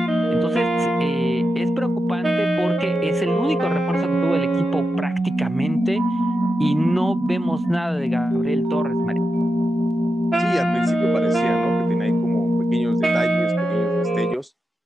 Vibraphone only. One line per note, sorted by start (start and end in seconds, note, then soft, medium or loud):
0.00 0.89 F3 medium
0.00 1.23 A#3 medium
0.23 2.25 A#4 medium
0.57 2.25 A#5 medium
0.90 2.23 F3 medium
1.24 2.25 A#3 medium
2.25 3.59 F3 medium
2.59 4.95 C5 medium
2.93 4.95 G#4 medium
3.26 4.95 C6 medium
3.60 4.95 F3 medium
3.94 4.95 C#4 medium
4.94 6.28 F#3 loud
5.28 6.61 B3 medium
5.62 7.64 A#3 medium
5.96 7.64 B5 medium
6.30 7.64 F#3 medium
6.62 7.64 B3 medium
7.64 8.99 F3 medium
7.98 9.32 A#3 medium
8.31 10.33 G4 medium
8.65 10.34 A#5 medium
9.00 10.34 F3 medium
9.34 10.34 A#3 medium
10.35 11.67 F3 medium
10.68 12.01 A#3 medium
11.02 13.04 A#4 medium
11.35 13.04 A#5 medium
11.69 13.02 F3 medium
12.03 13.04 A#3 medium
13.03 14.34 F3 loud
13.38 14.34 C5 medium
13.71 14.34 G#4 medium
14.04 14.34 C6 medium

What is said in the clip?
Entonces, eh, es preocupante porque es el único refuerzo que tuvo el equipo prácticamente y no vemos nada de Gabriel Torres, María. Sí, al principio parecía, ¿no? Que tenía ahí como pequeños detalles, pequeños destellos,